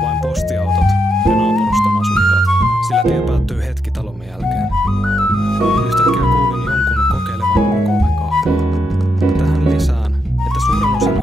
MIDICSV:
0, 0, Header, 1, 4, 480
1, 0, Start_track
1, 0, Tempo, 449775
1, 1825, Time_signature, 4, 2, 24, 8
1, 11965, End_track
2, 0, Start_track
2, 0, Title_t, "Flute"
2, 0, Program_c, 0, 73
2, 0, Note_on_c, 0, 80, 97
2, 229, Note_off_c, 0, 80, 0
2, 236, Note_on_c, 0, 72, 54
2, 388, Note_on_c, 0, 75, 81
2, 404, Note_off_c, 0, 72, 0
2, 695, Note_off_c, 0, 75, 0
2, 701, Note_on_c, 0, 80, 104
2, 869, Note_on_c, 0, 79, 88
2, 885, Note_off_c, 0, 80, 0
2, 1184, Note_on_c, 0, 80, 105
2, 1200, Note_off_c, 0, 79, 0
2, 1360, Note_on_c, 0, 81, 89
2, 1376, Note_off_c, 0, 80, 0
2, 1668, Note_on_c, 0, 82, 102
2, 1684, Note_off_c, 0, 81, 0
2, 1841, Note_on_c, 0, 84, 95
2, 1857, Note_off_c, 0, 82, 0
2, 2137, Note_off_c, 0, 84, 0
2, 2143, Note_on_c, 0, 87, 107
2, 2313, Note_on_c, 0, 89, 115
2, 2329, Note_off_c, 0, 87, 0
2, 2628, Note_off_c, 0, 89, 0
2, 2635, Note_on_c, 0, 85, 100
2, 2801, Note_on_c, 0, 84, 90
2, 2817, Note_off_c, 0, 85, 0
2, 3102, Note_off_c, 0, 84, 0
2, 3109, Note_on_c, 0, 78, 97
2, 3203, Note_off_c, 0, 78, 0
2, 4724, Note_on_c, 0, 78, 73
2, 5011, Note_off_c, 0, 78, 0
2, 5025, Note_on_c, 0, 83, 88
2, 5203, Note_on_c, 0, 87, 86
2, 5219, Note_off_c, 0, 83, 0
2, 5378, Note_on_c, 0, 90, 87
2, 5394, Note_off_c, 0, 87, 0
2, 5531, Note_on_c, 0, 88, 78
2, 5547, Note_off_c, 0, 90, 0
2, 5699, Note_on_c, 0, 87, 85
2, 5715, Note_off_c, 0, 88, 0
2, 5982, Note_off_c, 0, 87, 0
2, 5989, Note_on_c, 0, 85, 91
2, 6166, Note_on_c, 0, 87, 89
2, 6182, Note_off_c, 0, 85, 0
2, 6320, Note_on_c, 0, 88, 92
2, 6336, Note_off_c, 0, 87, 0
2, 6495, Note_on_c, 0, 85, 88
2, 6511, Note_off_c, 0, 88, 0
2, 6650, Note_on_c, 0, 83, 83
2, 6666, Note_off_c, 0, 85, 0
2, 6957, Note_off_c, 0, 83, 0
2, 6966, Note_on_c, 0, 87, 90
2, 7121, Note_on_c, 0, 90, 94
2, 7137, Note_off_c, 0, 87, 0
2, 7433, Note_on_c, 0, 88, 89
2, 7449, Note_off_c, 0, 90, 0
2, 7586, Note_on_c, 0, 87, 90
2, 7602, Note_off_c, 0, 88, 0
2, 7905, Note_off_c, 0, 87, 0
2, 7913, Note_on_c, 0, 83, 89
2, 8079, Note_on_c, 0, 80, 81
2, 8095, Note_off_c, 0, 83, 0
2, 8239, Note_on_c, 0, 76, 75
2, 8255, Note_off_c, 0, 80, 0
2, 8408, Note_on_c, 0, 78, 79
2, 8424, Note_off_c, 0, 76, 0
2, 8564, Note_on_c, 0, 80, 75
2, 8580, Note_off_c, 0, 78, 0
2, 8860, Note_off_c, 0, 80, 0
2, 8866, Note_on_c, 0, 83, 99
2, 8963, Note_off_c, 0, 83, 0
2, 11085, Note_on_c, 0, 82, 74
2, 11218, Note_on_c, 0, 85, 85
2, 11234, Note_off_c, 0, 82, 0
2, 11334, Note_on_c, 0, 86, 93
2, 11350, Note_off_c, 0, 85, 0
2, 11452, Note_on_c, 0, 87, 102
2, 11468, Note_off_c, 0, 86, 0
2, 11563, Note_on_c, 0, 83, 86
2, 11579, Note_off_c, 0, 87, 0
2, 11682, Note_on_c, 0, 80, 91
2, 11698, Note_off_c, 0, 83, 0
2, 11812, Note_on_c, 0, 76, 79
2, 11828, Note_off_c, 0, 80, 0
2, 11953, Note_off_c, 0, 76, 0
2, 11965, End_track
3, 0, Start_track
3, 0, Title_t, "Grand piano"
3, 0, Program_c, 1, 0
3, 1335, Note_on_c, 1, 58, 53
3, 1338, Note_on_c, 1, 53, 60
3, 1341, Note_on_c, 1, 63, 50
3, 1349, Note_on_c, 1, 68, 52
3, 1351, Note_on_c, 1, 72, 65
3, 1627, Note_off_c, 1, 58, 0
3, 1629, Note_off_c, 1, 53, 0
3, 1630, Note_off_c, 1, 63, 0
3, 1635, Note_off_c, 1, 68, 0
3, 1635, Note_off_c, 1, 72, 0
3, 3242, Note_on_c, 1, 53, 65
3, 3248, Note_on_c, 1, 58, 61
3, 3253, Note_on_c, 1, 63, 63
3, 3256, Note_on_c, 1, 68, 62
3, 3261, Note_on_c, 1, 72, 78
3, 3540, Note_off_c, 1, 53, 0
3, 3543, Note_off_c, 1, 58, 0
3, 3546, Note_off_c, 1, 63, 0
3, 3547, Note_off_c, 1, 68, 0
3, 3550, Note_off_c, 1, 72, 0
3, 5977, Note_on_c, 1, 54, 71
3, 5977, Note_on_c, 1, 64, 62
3, 5980, Note_on_c, 1, 59, 65
3, 5980, Note_on_c, 1, 75, 81
3, 5984, Note_on_c, 1, 70, 65
3, 6428, Note_off_c, 1, 54, 0
3, 6428, Note_off_c, 1, 64, 0
3, 6430, Note_off_c, 1, 59, 0
3, 6430, Note_off_c, 1, 75, 0
3, 6432, Note_off_c, 1, 70, 0
3, 6451, Note_on_c, 1, 49, 65
3, 6462, Note_on_c, 1, 54, 60
3, 6463, Note_on_c, 1, 59, 62
3, 6467, Note_on_c, 1, 64, 58
3, 6471, Note_on_c, 1, 70, 65
3, 7066, Note_off_c, 1, 49, 0
3, 7072, Note_off_c, 1, 54, 0
3, 7072, Note_off_c, 1, 59, 0
3, 7074, Note_off_c, 1, 64, 0
3, 7076, Note_off_c, 1, 70, 0
3, 8058, Note_on_c, 1, 52, 65
3, 8062, Note_on_c, 1, 58, 57
3, 8064, Note_on_c, 1, 68, 55
3, 8066, Note_on_c, 1, 63, 58
3, 8070, Note_on_c, 1, 73, 74
3, 8350, Note_off_c, 1, 52, 0
3, 8352, Note_off_c, 1, 58, 0
3, 8353, Note_off_c, 1, 68, 0
3, 8354, Note_off_c, 1, 63, 0
3, 8355, Note_off_c, 1, 73, 0
3, 9018, Note_on_c, 1, 51, 67
3, 9026, Note_on_c, 1, 56, 60
3, 9026, Note_on_c, 1, 61, 62
3, 9028, Note_on_c, 1, 71, 75
3, 9030, Note_on_c, 1, 66, 62
3, 9759, Note_off_c, 1, 51, 0
3, 9763, Note_off_c, 1, 56, 0
3, 9763, Note_off_c, 1, 61, 0
3, 9764, Note_off_c, 1, 71, 0
3, 9765, Note_off_c, 1, 66, 0
3, 9829, Note_on_c, 1, 56, 61
3, 9832, Note_on_c, 1, 51, 68
3, 9836, Note_on_c, 1, 61, 61
3, 9838, Note_on_c, 1, 66, 64
3, 9841, Note_on_c, 1, 71, 73
3, 10277, Note_off_c, 1, 56, 0
3, 10278, Note_off_c, 1, 51, 0
3, 10281, Note_off_c, 1, 61, 0
3, 10281, Note_off_c, 1, 66, 0
3, 10283, Note_off_c, 1, 71, 0
3, 10302, Note_on_c, 1, 51, 59
3, 10305, Note_on_c, 1, 56, 57
3, 10306, Note_on_c, 1, 61, 58
3, 10311, Note_on_c, 1, 66, 54
3, 10312, Note_on_c, 1, 73, 70
3, 10450, Note_off_c, 1, 51, 0
3, 10451, Note_off_c, 1, 56, 0
3, 10452, Note_off_c, 1, 61, 0
3, 10454, Note_off_c, 1, 66, 0
3, 10454, Note_off_c, 1, 73, 0
3, 11748, Note_on_c, 1, 49, 71
3, 11752, Note_on_c, 1, 54, 61
3, 11753, Note_on_c, 1, 59, 61
3, 11757, Note_on_c, 1, 64, 62
3, 11757, Note_on_c, 1, 70, 74
3, 11894, Note_off_c, 1, 49, 0
3, 11895, Note_off_c, 1, 54, 0
3, 11896, Note_off_c, 1, 59, 0
3, 11898, Note_off_c, 1, 64, 0
3, 11898, Note_off_c, 1, 70, 0
3, 11965, End_track
4, 0, Start_track
4, 0, Title_t, "Upright bass"
4, 0, Program_c, 2, 32
4, 0, Note_on_c, 2, 39, 88
4, 376, Note_off_c, 2, 39, 0
4, 393, Note_on_c, 2, 41, 93
4, 855, Note_off_c, 2, 41, 0
4, 869, Note_on_c, 2, 43, 96
4, 1333, Note_off_c, 2, 43, 0
4, 1338, Note_on_c, 2, 45, 90
4, 1807, Note_off_c, 2, 45, 0
4, 1817, Note_on_c, 2, 44, 85
4, 2286, Note_off_c, 2, 44, 0
4, 2298, Note_on_c, 2, 42, 93
4, 2766, Note_off_c, 2, 42, 0
4, 2780, Note_on_c, 2, 46, 92
4, 3247, Note_off_c, 2, 46, 0
4, 3263, Note_on_c, 2, 39, 88
4, 3422, Note_off_c, 2, 39, 0
4, 3422, Note_on_c, 2, 36, 53
4, 3582, Note_off_c, 2, 36, 0
4, 3588, Note_on_c, 2, 32, 62
4, 3734, Note_off_c, 2, 32, 0
4, 3743, Note_on_c, 2, 37, 76
4, 4208, Note_off_c, 2, 37, 0
4, 4219, Note_on_c, 2, 34, 82
4, 4686, Note_off_c, 2, 34, 0
4, 4696, Note_on_c, 2, 35, 87
4, 4854, Note_off_c, 2, 35, 0
4, 4854, Note_on_c, 2, 32, 53
4, 5007, Note_off_c, 2, 32, 0
4, 5013, Note_on_c, 2, 30, 64
4, 5166, Note_off_c, 2, 30, 0
4, 5173, Note_on_c, 2, 31, 84
4, 5644, Note_off_c, 2, 31, 0
4, 5652, Note_on_c, 2, 32, 76
4, 6123, Note_off_c, 2, 32, 0
4, 6134, Note_on_c, 2, 34, 91
4, 6605, Note_off_c, 2, 34, 0
4, 6620, Note_on_c, 2, 35, 86
4, 7088, Note_off_c, 2, 35, 0
4, 7092, Note_on_c, 2, 37, 83
4, 7564, Note_off_c, 2, 37, 0
4, 7576, Note_on_c, 2, 42, 77
4, 8046, Note_off_c, 2, 42, 0
4, 8058, Note_on_c, 2, 44, 88
4, 8528, Note_off_c, 2, 44, 0
4, 8534, Note_on_c, 2, 39, 89
4, 9006, Note_off_c, 2, 39, 0
4, 9024, Note_on_c, 2, 40, 80
4, 9491, Note_off_c, 2, 40, 0
4, 9498, Note_on_c, 2, 42, 85
4, 9969, Note_off_c, 2, 42, 0
4, 9980, Note_on_c, 2, 39, 93
4, 10450, Note_off_c, 2, 39, 0
4, 10461, Note_on_c, 2, 37, 86
4, 10931, Note_off_c, 2, 37, 0
4, 10941, Note_on_c, 2, 35, 77
4, 11411, Note_off_c, 2, 35, 0
4, 11426, Note_on_c, 2, 32, 78
4, 11894, Note_off_c, 2, 32, 0
4, 11905, Note_on_c, 2, 28, 88
4, 11965, Note_off_c, 2, 28, 0
4, 11965, End_track
0, 0, End_of_file